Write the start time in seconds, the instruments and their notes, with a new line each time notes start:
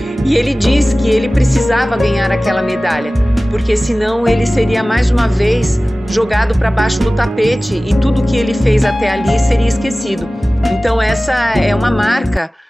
Already playing: string section A#2 G#3 F4, grand piano F#3 A#3 C#4 F4, hollow-body jazz guitar D#4 G#4
0.18 upright bass G#1, closed hi-hat, muted conga, high conga, low conga
0.45 closed hi-hat
0.63 upright bass A#1, grand piano G#3 C4 C#4, string section A#3, kick, closed hi-hat, muted conga, low conga
0.90 closed hi-hat
1.09 closed hi-hat, muted conga
1.33 upright bass C2, kick, closed hi-hat
1.55 grand piano A#4, snare, closed hi-hat
1.82 closed hi-hat
1.99 upright bass A#1, grand piano C#5, kick, closed hi-hat, muted conga, low conga
2.25 closed hi-hat
2.44 grand piano D#5, closed hi-hat, muted conga, high conga
2.70 closed hi-hat
2.90 muted upright bass stroke, closed hi-hat, muted conga
3.15 upright bass G#1, kick, closed hi-hat
3.37 snare, closed hi-hat, high conga
3.60 kick, closed hi-hat
3.81 closed hi-hat, muted conga, high conga, low conga
4.08 closed hi-hat
4.26 upright bass G#1, string section F#3, grand piano F#3 A#3 C#4 F4 F5, closed hi-hat, muted conga, low conga
4.52 closed hi-hat
4.73 muted upright bass stroke, closed hi-hat
4.96 upright bass A#1, kick, closed hi-hat
5.18 upright bass A#1, snare, closed hi-hat
5.44 closed hi-hat
5.63 upright bass G#1, kick, closed hi-hat, muted conga, low conga
5.88 closed hi-hat
6.08 snare, closed hi-hat, muted conga, high conga
6.33 kick, closed hi-hat
6.53 upright bass A#1, kick, closed hi-hat
6.79 hollow-body jazz guitar C#4 F#4, closed hi-hat
7.00 upright bass G#1, hollow-body jazz guitar F4 A#4, snare, closed hi-hat, muted conga, high conga
7.24 hollow-body jazz guitar D#4 G#4, closed hi-hat
7.44 upright bass G#1, closed hi-hat, muted conga, high conga, low conga
7.70 upright bass A#1, snare, closed hi-hat
7.90 upright bass A#1, grand piano G#3 C4 C#4, string section A#3, kick, closed hi-hat, low conga
8.16 closed hi-hat
8.36 closed hi-hat, muted conga
8.60 upright bass C2, kick, closed hi-hat
8.81 grand piano G#5, snare, closed hi-hat, muted conga
9.09 closed hi-hat
9.26 upright bass A#1, grand piano G#3 C4 C#4 F5, kick, closed hi-hat, low conga
9.52 closed hi-hat
9.72 closed hi-hat, muted conga, high conga
9.97 closed hi-hat
10.18 muted upright bass stroke, closed hi-hat, muted conga
10.43 upright bass G#1, kick, closed hi-hat
10.63 grand piano F5, snare, closed hi-hat, high conga
10.88 kick, closed hi-hat
11.09 grand piano D#5, closed hi-hat, muted conga, high conga, low conga
11.37 closed hi-hat
11.54 upright bass G#1, grand piano F#3 A#3 C#4 F4, closed hi-hat, low conga
11.80 closed hi-hat
12.01 muted upright bass stroke, closed hi-hat
12.24 upright bass A#1, kick, closed hi-hat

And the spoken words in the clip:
e ele diz que ele precisava ganhar aquela medalha, porque senão ele seria mais uma vez jogado para baixo do tapete e tudo que ele fez até ali seria esquecido. Então, essa é uma marca